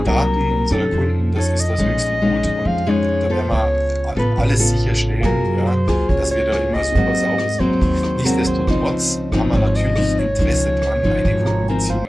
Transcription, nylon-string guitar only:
\new Staff \with { instrumentName = "Nylon-string guitar" } { \time 4/4 \key des \major \tempo 4 = 139 << { <ges bes ees'>4. <des' ees' a'>4. <cis' ees' a'>8 r8 | <aes des' ees'>4 <aes des' ees'>4. <aes des' ees'>4 <ces' f' a'>8~ | <ces' f' a'>4. <ces' f' a'>4 <ces' f' a'>4. | <bes f' aes'>4 r8 <bes f' aes'>4. <bes f' aes'>4 |
<ges bes c'>4 r8 <ges bes c'>4. <ges bes c'>4 | <f c' ees'>4. <f c' ees'>4. <f c' ees'>8 r8 | <f ees'>4 r8 <f ees'>4. <f c' ees'>8 r8 | } \\ { c2 f2 | bes,2 f2 | des2 des2 | ges2 des2 |
aes,2 ees2 | des2 aes,2 | des2 aes,2 | } >> }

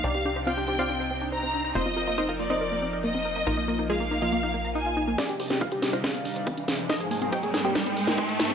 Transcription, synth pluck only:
\new Staff \with { instrumentName = "Synth pluck" } { \time 4/4 \key c \minor \tempo 4 = 140 <d' ees' g' d''>16 g'16 g'16 g'16 <f' c'' d'' f''>16 g'16 g'16 <f' c'' d'' f''>2 r16 | <c' ees' f' c''>16 f'16 f'16 f'16 <ees' bes' c'' ees''>16 f'16 f'16 <ees' bes' c'' ees''>2 r16 | <bes ees' f' bes'>16 bes16 bes16 bes16 <aes ees' f' aes'>16 bes16 bes16 <f bes f'>2 r16 | <d' ees' g' d''>16 g'16 g'16 g'16 <f' c'' d'' f''>16 g'16 g'16 <f' c'' d'' f''>2 r16 |
<ees' bes' c'' ees''>16 aes'16 aes'16 aes'16 <g' c'' ees'' g''>16 aes'16 aes'16 <g' c'' ees'' g''>2 r16 | }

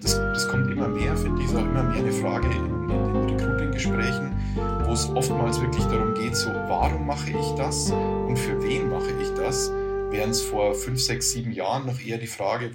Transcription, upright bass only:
\new Staff \with { instrumentName = "Upright bass" } { \clef bass \time 4/4 \key g \minor \tempo 4 = 121 g,,8 r8 g,,4 e,,2 | a,,8 r8 ees,4 aes,,2 | g,,8 r8 g,,4 d,2 | g,,8 r8 g,,4 d,2 |
g,,1~ | g,,1 | }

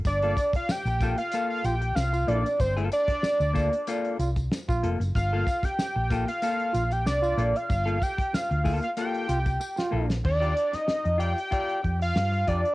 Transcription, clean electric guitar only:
\new Staff \with { instrumentName = "Clean electric guitar" } { \time 4/4 \key g \minor \tempo 4 = 94 r16 <bes f' a'>16 r4 <bes f' a'>16 r16 <bes f' a'>8 r4 <bes f' a'>16 r16 | r16 <bes f' a'>16 r4 <bes f' a'>16 r16 <bes f' a'>8 r4 <bes f' a'>16 r16 | r16 <bes f' a'>16 r4 <bes f' a'>16 r16 <bes f' a'>8 r4 <bes f' a'>16 r16 | r16 <bes f' a'>16 r4 <bes f' a'>16 r16 <bes f' a'>8 r4 <bes f' a'>16 r16 |
r16 <f' g' d''>16 r4 <f' g' d''>16 r16 <f' g' d''>8 r4 <f' g' d''>16 r16 | }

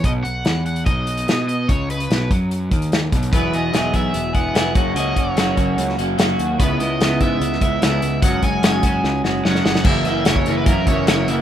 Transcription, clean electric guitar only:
\new Staff \with { instrumentName = "Clean electric guitar" } { \time 4/4 \key fis \mixolydian \tempo 4 = 147 b,8 b,8 e4 b,4 b4 | cis4 b,8 fis4 dis4 b,8 | <e fis b e' gis'>8 <b e' gis'>8 <e fis b e' gis'>8 <b e' gis'>4 <b e' gis'>8 <fis b e' gis'>8 <fis, cis fis ais cis' fis'>8 | <fis, cis fis ais cis' fis'>8 <fis ais cis' fis'>8 <fis, cis fis ais cis' fis'>8 <fis ais cis' fis'>4 <fis ais cis' fis'>8 <fis ais cis' fis'>4 |
<cis gis b e'>8 <gis b e'>8 <cis gis b e'>8 <gis b e'>4 <gis b e'>8 <cis gis b e'>4 | <fis gis cis' fis'>8 <gis cis' fis'>8 <fis gis cis' fis'>8 <gis cis' fis'>4 <gis cis' fis'>8 <fis gis cis' fis'>4 | <fis, cis e ais e'>8 <fis, cis e ais e'>8 <fis, cis e ais e'>8 <fis, cis e ais e'>8 <fis, cis e ais e'>8 <fis, cis e ais e'>8 <fis, cis e ais e'>8 <fis, cis e ais e'>8 | }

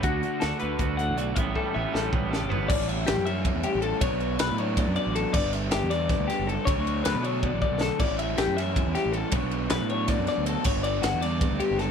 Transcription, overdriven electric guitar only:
\new Staff \with { instrumentName = "Overdriven electric guitar" } { \time 7/8 \key a \mixolydian \tempo 4 = 158 <d a d' fis'>8 <a d' fis'>8 <d a d' fis'>8 <a d' fis'>4 <a d' fis'>8 <d a d' fis'>8 | <a, e g cis' g'>8 <g cis' g'>8 <e g cis' g'>8 <g cis' g'>4 <g cis' g'>8 <a, e g cis' g'>8 | <a, e g cis' e'>4. <a, e g cis' e'>2 | <b, fis b d'>4. <b, fis b d'>2 |
<g, d g b d'>4. <g, d g b d'>2 | <d fis a d'>4. <d fis a d'>2 | <a, e g cis' e'>4. <a, e g cis' e'>2 | <b, fis b d'>4. <b, fis b d'>2 |
<g, d g b d'>4. <g, d g b d'>2 | }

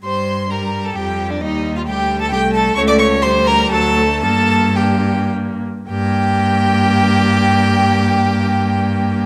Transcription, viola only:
\new Staff \with { instrumentName = "Viola" } { \clef bass \time 3/4 \key g \minor \tempo 4 = 114 g4 g4 g4 | g4 g4 a4 | a4 g4 fis8 a8 | bes4 bes4. r8 |
bes2.~ | bes2. | }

